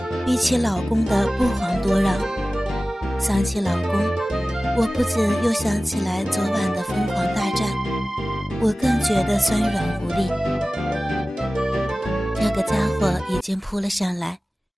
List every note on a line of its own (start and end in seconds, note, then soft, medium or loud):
0.00 0.40 F4 medium
0.00 0.41 A4 medium
0.10 0.38 F2 medium
0.10 0.22 F3 medium
0.10 0.22 C4 medium
0.10 0.22 D#4 medium
0.10 0.22 A4 medium
0.43 0.70 D#2 medium
0.43 0.64 F3 medium
0.43 0.63 C4 medium
0.43 0.64 D#4 medium
0.43 0.64 A4 medium
0.76 1.03 D2 medium
0.76 0.86 F3 medium
0.76 0.86 C4 medium
0.76 0.87 D#4 medium
0.76 0.87 A4 medium
0.94 1.08 C4 soft
0.94 1.07 D#4 medium
0.94 1.07 A4 medium
1.06 1.59 C2 medium
1.06 1.27 C3 medium
1.06 1.28 G3 medium
1.06 1.28 A#3 medium
1.06 1.28 E4 medium
1.06 1.24 G4 medium
1.06 1.28 G4 medium
1.06 1.27 A#4 medium
1.25 1.56 G4 medium
1.25 1.57 C5 medium
1.40 1.51 C3 medium
1.40 1.51 G3 medium
1.40 1.51 A#3 medium
1.40 1.51 E4 medium
1.40 1.51 G4 medium
1.56 1.68 D5 medium
1.56 1.73 F5 medium
1.68 2.24 G1 medium
1.68 1.92 C3 medium
1.68 1.92 G3 medium
1.68 1.92 A#3 medium
1.68 1.74 C5 medium
1.68 1.81 E5 medium
1.73 1.93 E4 medium
1.73 1.93 G4 medium
1.88 2.12 A#4 medium
1.88 2.15 D5 medium
2.04 2.15 C3 medium
2.04 2.15 G3 medium
2.04 2.16 A#3 medium
2.04 2.15 E4 medium
2.04 2.16 G4 medium
2.15 2.19 G4 medium
2.15 2.24 A#4 medium
2.20 2.52 G4 medium
2.20 2.36 G4 medium
2.20 2.53 C5 medium
2.24 2.36 A#3 soft
2.24 2.36 E4 medium
2.36 2.88 G1 medium
2.36 2.57 D3 medium
2.36 2.57 F3 medium
2.36 2.57 A#3 medium
2.36 2.57 D4 medium
2.36 2.57 G4 medium
2.53 2.66 A#4 medium
2.53 2.69 D5 medium
2.66 2.80 D3 medium
2.66 2.80 F3 medium
2.66 2.80 A#3 medium
2.66 2.80 D4 medium
2.66 3.28 G4 medium
2.66 2.80 G4 medium
2.66 3.30 A#4 medium
3.01 3.53 C2 medium
3.01 3.22 C3 medium
3.01 3.22 G3 medium
3.01 3.22 A#3 medium
3.01 3.22 E4 medium
3.01 3.22 G4 medium
3.34 3.44 C3 medium
3.34 3.45 G3 medium
3.34 3.45 A#3 medium
3.34 3.45 E4 medium
3.34 3.45 G4 medium
3.54 3.66 A#3 soft
3.54 3.66 E4 soft
3.54 3.66 G4 medium
3.65 4.18 F2 medium
3.65 3.86 F3 soft
3.65 3.86 C4 medium
3.65 3.87 D#4 medium
3.65 3.86 A4 medium
3.65 3.83 C5 medium
3.65 3.86 D#5 medium
3.83 4.14 A4 medium
3.88 4.20 D5 medium
3.98 4.09 F3 medium
3.98 4.09 C4 medium
3.98 4.09 D#4 medium
3.98 4.10 A4 medium
4.17 4.29 A4 medium
4.17 4.31 C5 medium
4.30 4.82 C2 medium
4.30 4.51 F3 medium
4.30 4.51 C4 medium
4.30 4.51 D#4 medium
4.30 4.52 A4 medium
4.30 4.47 C5 medium
4.30 4.51 D#5 medium
4.49 4.79 C5 medium
4.49 4.84 F5 medium
4.64 4.74 F3 medium
4.64 4.74 C4 medium
4.64 4.74 D#4 medium
4.64 4.75 A4 medium
4.82 4.95 C4 soft
4.82 4.95 D#4 medium
4.82 4.95 A4 medium
4.82 4.93 C5 medium
4.82 4.95 D#5 medium
4.95 5.47 F2 medium
4.95 5.15 F3 medium
4.95 5.16 C4 medium
4.95 5.16 D#4 medium
4.95 5.16 A4 medium
4.95 5.13 C5 medium
4.95 5.16 D#5 medium
5.15 5.57 A4 medium
5.15 5.58 D5 medium
5.28 5.39 F3 medium
5.28 5.39 C4 medium
5.28 5.39 D#4 medium
5.28 5.39 A4 medium
5.59 5.87 D#2 medium
5.59 5.80 F3 medium
5.59 5.80 C4 medium
5.59 5.80 D#4 medium
5.59 5.80 A4 medium
5.91 6.19 F2 medium
5.91 6.03 F3 medium
5.91 6.03 C4 medium
5.91 6.04 D#4 medium
5.91 6.04 A4 medium
6.11 6.25 C4 soft
6.11 6.24 D#4 soft
6.11 6.24 A4 medium
6.24 6.76 F#2 medium
6.24 6.45 C3 medium
6.24 6.45 F#3 medium
6.24 6.45 A3 medium
6.24 6.45 C4 medium
6.24 6.45 D#4 medium
6.24 6.45 F#4 medium
6.24 6.45 A4 medium
6.24 6.43 C5 medium
6.24 6.44 D#5 medium
6.45 6.75 A4 medium
6.45 6.77 D5 medium
6.56 6.68 C3 medium
6.56 6.68 F#3 medium
6.56 6.68 A3 loud
6.56 6.67 C4 medium
6.56 6.68 D#4 medium
6.56 6.68 F#4 loud
6.56 6.67 A4 medium
6.77 6.89 A4 medium
6.77 6.91 C5 medium
6.88 7.40 C2 medium
6.88 7.09 C3 medium
6.88 7.09 F#3 medium
6.88 7.09 A3 medium
6.88 7.08 C4 medium
6.88 7.09 D#4 medium
6.88 7.10 F#4 medium
6.88 7.09 A4 medium
6.88 7.07 D#5 medium
6.88 7.08 F#5 medium
7.08 7.38 C5 medium
7.08 7.39 F5 medium
7.21 7.32 C3 medium
7.21 7.32 F#3 medium
7.21 7.33 A3 medium
7.21 7.32 C4 medium
7.21 7.32 D#4 medium
7.21 7.33 F#4 medium
7.21 7.32 A4 medium
7.40 7.53 A3 soft
7.40 7.53 D#4 medium
7.40 7.53 F#4 medium
7.40 8.46 G5 medium
7.40 8.47 C6 medium
7.52 8.05 C2 medium
7.52 7.73 C3 medium
7.52 7.73 G3 medium
7.52 7.73 A#3 medium
7.52 7.74 E4 medium
7.52 7.74 G4 medium
7.85 7.96 C3 medium
7.85 7.96 G3 medium
7.85 7.96 A#3 medium
7.85 7.96 E4 medium
7.85 7.97 G4 medium
8.17 8.69 G1 medium
8.17 8.37 C3 medium
8.17 8.38 G3 medium
8.17 8.38 A#3 medium
8.17 8.38 E4 medium
8.17 8.38 G4 medium
8.50 8.61 C3 medium
8.50 8.61 G3 medium
8.50 8.61 A#3 medium
8.50 8.61 E4 medium
8.50 8.61 G4 medium
8.69 8.83 A#3 soft
8.69 8.82 E4 soft
8.69 8.82 G4 medium
8.82 9.08 D2 medium
8.82 9.03 D3 medium
8.82 9.03 F3 medium
8.82 9.02 A3 medium
8.82 9.03 C4 medium
8.82 9.03 D4 medium
8.82 9.03 F4 medium
8.82 9.03 A4 medium
8.82 9.00 D5 medium
8.82 9.01 G5 loud
9.01 9.31 D5 medium
9.01 9.36 F5 medium
9.15 9.42 C2 medium
9.15 9.26 D3 medium
9.15 9.26 F3 medium
9.15 9.26 A3 medium
9.15 9.26 C4 medium
9.15 9.26 D4 medium
9.15 9.26 F4 medium
9.15 9.27 A4 medium
9.33 9.45 C5 medium
9.33 9.48 E5 medium
9.45 9.75 A#1 medium
9.45 9.67 D3 medium
9.45 9.68 F3 medium
9.45 9.67 A3 medium
9.45 9.68 C4 medium
9.45 9.68 D4 medium
9.45 9.67 F4 medium
9.45 9.63 D5 medium
9.45 9.67 F5 medium
9.49 9.68 A4 medium
9.64 9.95 D5 medium
9.64 9.96 G5 medium
9.79 10.07 A1 medium
9.79 9.90 D3 medium
9.79 9.90 F3 medium
9.79 9.90 A3 medium
9.79 9.91 C4 medium
9.79 9.91 D4 medium
9.79 9.90 F4 medium
9.79 9.91 A4 medium
9.99 10.12 C4 soft
9.99 10.12 D4 soft
9.99 10.11 A4 medium
10.09 10.63 G1 medium
10.09 10.32 D3 medium
10.09 10.32 F3 medium
10.09 10.15 D5 medium
10.09 10.19 F5 medium
10.14 10.33 B3 medium
10.14 10.33 D4 medium
10.14 10.33 G4 medium
10.28 10.59 B4 medium
10.28 10.64 E5 medium
10.44 10.55 D3 medium
10.44 10.55 F3 medium
10.44 10.55 B3 medium
10.44 10.55 D4 medium
10.44 10.55 G4 medium
10.61 10.73 B4 medium
10.61 10.74 D5 medium
10.73 11.27 D2 medium
10.73 10.91 D5 medium
10.73 10.92 F5 medium
10.77 10.96 D3 medium
10.77 10.97 F3 medium
10.77 10.97 B3 medium
10.77 10.97 D4 medium
10.77 10.97 G4 medium
10.92 11.23 D5 medium
10.92 11.24 G5 medium
11.09 11.19 D3 medium
11.09 11.19 F3 medium
11.09 11.20 B3 medium
11.09 11.20 D4 medium
11.09 11.20 G4 medium
11.27 11.41 B3 soft
11.27 11.41 D4 medium
11.27 11.40 G4 medium
11.37 11.91 C2 medium
11.37 11.60 C3 medium
11.37 11.61 G3 medium
11.37 11.43 C5 medium
11.37 11.47 E5 medium
11.41 11.61 A#3 medium
11.41 11.61 E4 medium
11.41 11.61 G4 medium
11.55 11.87 A#4 medium
11.55 11.91 D5 medium
11.72 11.83 C3 medium
11.72 11.83 G3 medium
11.72 11.84 A#3 medium
11.72 11.84 E4 medium
11.72 11.84 G4 medium
11.89 12.00 A4 medium
11.89 12.04 C5 medium
12.02 12.56 A1 medium
12.02 12.25 E3 medium
12.02 12.25 G3 medium
12.02 12.25 C#4 medium
12.02 12.25 E4 medium
12.02 12.33 A4 medium
12.02 12.33 C#5 medium
12.06 12.25 A4 medium
12.35 12.48 E3 medium
12.35 12.48 G3 medium
12.35 12.48 C#4 medium
12.35 12.48 E4 medium
12.35 12.48 A4 medium
12.35 12.66 C#5 medium
12.35 12.66 E5 medium
12.57 12.69 C#4 soft
12.57 12.69 E4 medium
12.57 12.68 A4 medium
12.67 13.21 D2 medium
12.67 12.89 D3 medium
12.67 12.89 F3 medium
12.67 12.89 C4 medium
12.67 12.89 D4 medium
12.67 12.98 A4 medium
12.67 12.89 A4 medium
12.67 12.98 C5 medium
12.99 13.12 D3 medium
12.99 13.12 F3 medium
12.99 13.12 C4 medium
12.99 13.12 D4 medium
12.99 13.05 F4 medium
12.99 13.10 A4 medium
12.99 13.13 A4 medium
13.19 13.41 G4 medium
13.19 13.41 B4 medium
13.34 13.41 G1 medium
13.34 13.41 D3 medium
13.34 13.41 F3 medium
13.34 13.41 B3 medium
13.34 13.41 D4 medium
13.34 13.41 G4 medium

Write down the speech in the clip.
比起老公的不遑多让。想起老公，我不仅又想起来昨晚的疯狂大战，我更觉得酸软无力。这个家伙已经扑了上来，